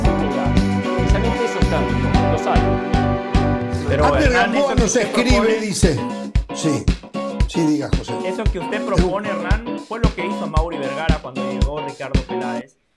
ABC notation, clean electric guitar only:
X:1
M:4/4
L:1/16
Q:"Swing 16ths" 1/4=114
K:Glyd
V:1 name="Clean electric guitar"
z [B,DFB] [B,DFc] z3 [B,DFc] [B,DFB] z [B,DFB]2 z2 [B,DFB] [B,DFB] z | [B,DFB]2 z [B,DF]2 z [B,DF]2 z [B,DFB]2 z4 z | [K:Bm] z [F,CFB] [F,CFc] z3 [B,D^Gc] [B,DGB] z [B,DGB]2 z2 [B,DGB] [^G,C^EB] z | z [^G,C^EB] [G,CEc] z3 [G,CEc] [G,CEB] z [^A,CF^A]2 z2 [A,CFA] [A,CFA] z |
z [B,CFB] [B,CFc] z3 [^G,DEc] [G,DEB] z [G,DEB]2 z2 [G,DEB] [G,C^EB] z | z [^G,C^EB] [G,CEc] z3 [G,CEc] [G,CEB] z [^A,CF^A]2 z2 [A,CFA] [A,CFA] z |]